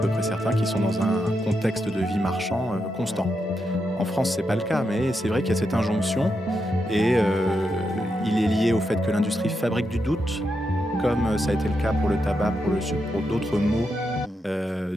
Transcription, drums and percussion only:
0.02 closed hi-hat, high tom
0.15 closed hi-hat
0.27 closed hi-hat, high tom
0.40 closed hi-hat
0.52 closed hi-hat, high tom
0.65 closed hi-hat
0.77 closed hi-hat, high tom
0.89 closed hi-hat
1.02 closed hi-hat, high tom
1.14 closed hi-hat
1.26 closed hi-hat, high tom
1.39 closed hi-hat
1.51 closed hi-hat, high tom
1.64 closed hi-hat
1.76 closed hi-hat, high tom
1.89 closed hi-hat

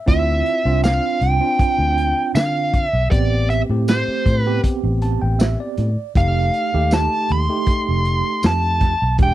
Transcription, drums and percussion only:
0.08 kick, closed hi-hat
0.46 closed hi-hat
0.84 snare, closed hi-hat, tambourine
1.21 closed hi-hat
1.59 kick, closed hi-hat
1.98 closed hi-hat
2.35 snare, closed hi-hat, tambourine
2.74 kick, closed hi-hat
3.12 kick, closed hi-hat
3.50 closed hi-hat
3.88 snare, closed hi-hat, tambourine
4.26 kick, closed hi-hat
4.64 kick, closed hi-hat
5.02 closed hi-hat
5.40 snare, closed hi-hat, tambourine
5.78 closed hi-hat
6.15 kick, closed hi-hat
6.54 closed hi-hat
6.91 snare, closed hi-hat, tambourine
7.29 closed hi-hat
7.66 kick, closed hi-hat
8.05 closed hi-hat
8.43 snare, closed hi-hat, tambourine
8.81 kick, snare, closed hi-hat
9.18 kick, closed hi-hat

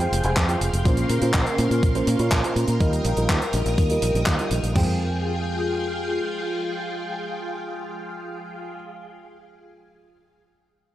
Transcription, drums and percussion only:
0.00 closed hi-hat
0.13 closed hi-hat
0.24 closed hi-hat
0.36 kick, clap, closed hi-hat
0.49 closed hi-hat
0.61 closed hi-hat
0.74 closed hi-hat
0.85 kick, closed hi-hat
0.97 closed hi-hat
1.10 closed hi-hat
1.22 closed hi-hat
1.34 kick, clap, closed hi-hat
1.47 closed hi-hat
1.58 closed hi-hat
1.71 closed hi-hat
1.83 kick, closed hi-hat
1.95 closed hi-hat
2.07 closed hi-hat
2.19 closed hi-hat
2.32 kick, clap, closed hi-hat
2.44 closed hi-hat
2.56 closed hi-hat
2.68 closed hi-hat
2.81 kick, closed hi-hat
2.93 closed hi-hat
3.05 closed hi-hat
3.17 closed hi-hat
3.29 kick, clap, closed hi-hat
3.42 closed hi-hat
3.53 closed hi-hat
3.66 closed hi-hat
3.78 kick, closed hi-hat
3.90 closed hi-hat
4.02 closed hi-hat
4.15 closed hi-hat
4.26 kick, clap, closed hi-hat
4.39 closed hi-hat
4.51 closed hi-hat
4.64 closed hi-hat
4.76 kick, floor tom, crash

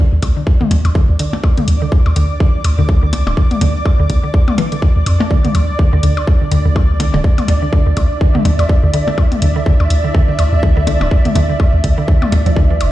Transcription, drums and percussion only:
0.23 kick, closed hi-hat, percussion blips
0.47 kick
0.61 high tom
0.71 closed hi-hat, percussion blips
0.85 closed hi-hat, percussion blips
0.95 kick
1.19 closed hi-hat
1.33 percussion blips
1.44 kick, percussion blips
1.57 closed hi-hat, high tom
1.68 closed hi-hat
1.92 kick
2.06 percussion blips
2.16 closed hi-hat
2.40 kick
2.64 closed hi-hat, percussion blips
2.89 kick
3.13 closed hi-hat, percussion blips
3.27 percussion blips
3.37 kick
3.51 closed hi-hat, high tom
3.61 closed hi-hat, percussion blips
3.85 kick, percussion blips
4.10 kick, closed hi-hat
4.34 kick
4.48 high tom, percussion blips
4.58 closed hi-hat, percussion blips
4.72 closed hi-hat
4.82 kick
5.06 closed hi-hat, percussion blips
5.20 percussion blips
5.31 kick
5.45 closed hi-hat, high tom
5.55 closed hi-hat, percussion blips
5.79 kick
6.03 closed hi-hat
6.17 percussion blips
6.27 kick
6.52 closed hi-hat
6.76 kick, percussion blips
7.00 closed hi-hat, percussion blips
7.14 percussion blips
7.24 kick
7.38 closed hi-hat, high tom, percussion blips
7.48 closed hi-hat, percussion blips
7.73 kick
7.97 kick, closed hi-hat, percussion blips
8.21 kick
8.35 high tom
8.45 closed hi-hat, percussion blips
8.59 closed hi-hat, percussion blips
8.69 kick
8.94 closed hi-hat
9.08 percussion blips
9.18 kick, percussion blips
9.32 closed hi-hat, high tom
9.42 closed hi-hat
9.66 kick
9.80 percussion blips
9.90 closed hi-hat
10.15 kick
10.39 closed hi-hat, percussion blips
10.63 kick
10.87 closed hi-hat, percussion blips
11.01 percussion blips
11.11 kick
11.25 closed hi-hat, high tom
11.35 closed hi-hat, percussion blips
11.60 kick, percussion blips
11.84 kick, closed hi-hat
12.08 kick
12.22 high tom, percussion blips
12.32 closed hi-hat, percussion blips
12.46 closed hi-hat
12.56 kick
12.81 closed hi-hat, percussion blips

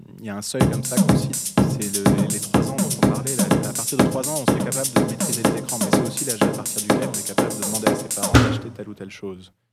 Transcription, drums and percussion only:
0.61 kick, shaker
0.73 shaker
0.85 open hi-hat
0.97 mid tom, shaker
1.09 kick, shaker
1.21 shaker
1.33 open hi-hat
1.46 shaker
1.58 kick, mid tom, shaker
1.70 shaker
1.82 open hi-hat
1.94 shaker
2.06 kick, shaker
2.18 mid tom, shaker
2.30 open hi-hat
2.42 shaker
2.54 kick, shaker
2.66 shaker
2.78 mid tom, open hi-hat
2.91 shaker
3.03 kick, shaker
3.15 shaker
3.27 open hi-hat
3.39 mid tom, shaker
3.51 kick, shaker
3.63 open hi-hat, shaker
3.75 open hi-hat
3.87 shaker
3.99 kick, mid tom, shaker
4.12 shaker
4.24 open hi-hat
4.36 shaker
4.48 kick, shaker
4.60 mid tom, shaker
4.72 open hi-hat
4.84 shaker
4.96 kick, shaker
5.08 shaker
5.20 mid tom, open hi-hat
5.33 shaker
5.45 kick, shaker
5.57 shaker
5.69 open hi-hat
5.81 mid tom, shaker
5.93 kick, shaker
6.05 shaker
6.17 open hi-hat
6.29 shaker
6.41 kick, mid tom, shaker
6.54 shaker
6.66 open hi-hat
6.78 shaker
6.90 kick, shaker
7.02 mid tom, shaker
7.14 open hi-hat
7.26 shaker
7.38 kick, shaker
7.50 open hi-hat, shaker
7.62 mid tom, open hi-hat
7.75 shaker
7.87 kick, shaker
7.99 shaker
8.11 open hi-hat
8.23 mid tom, shaker
8.35 snare, clap

